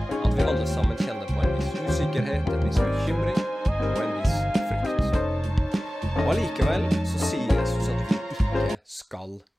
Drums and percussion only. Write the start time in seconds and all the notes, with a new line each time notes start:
0.11 closed hi-hat
0.25 kick, high conga
0.39 kick, closed hi-hat
0.56 snare
0.70 closed hi-hat, muted conga
0.84 kick
0.98 snare, closed hi-hat, high conga
1.28 closed hi-hat, muted conga
1.43 kick, low conga
1.59 snare, muted conga
1.74 snare
1.89 muted conga, low conga
2.03 high tom
2.18 mid tom, high conga
2.47 floor tom
2.62 floor tom, high conga
2.77 kick, closed hi-hat
3.07 closed hi-hat, muted conga
3.35 snare, closed hi-hat, high conga
3.65 kick, closed hi-hat, muted conga
3.81 snare
3.96 closed hi-hat, muted conga
4.25 kick, closed hi-hat, muted conga, low conga
4.54 snare, closed hi-hat, high conga
4.85 closed hi-hat
4.99 kick, high conga
5.13 kick, closed hi-hat
5.44 closed hi-hat, muted conga
5.58 kick
5.72 snare, closed hi-hat, high conga
6.02 closed hi-hat, muted conga
6.17 snare, low conga
6.32 closed hi-hat, muted conga
6.61 kick, closed hi-hat, muted conga, low conga
6.91 snare, closed hi-hat, high conga
7.21 closed hi-hat
7.37 high conga
7.50 kick, closed hi-hat
7.66 snare
7.80 closed hi-hat, muted conga
8.09 snare, closed hi-hat, high conga
8.39 kick, closed hi-hat, muted conga
8.55 snare
8.69 closed hi-hat, muted conga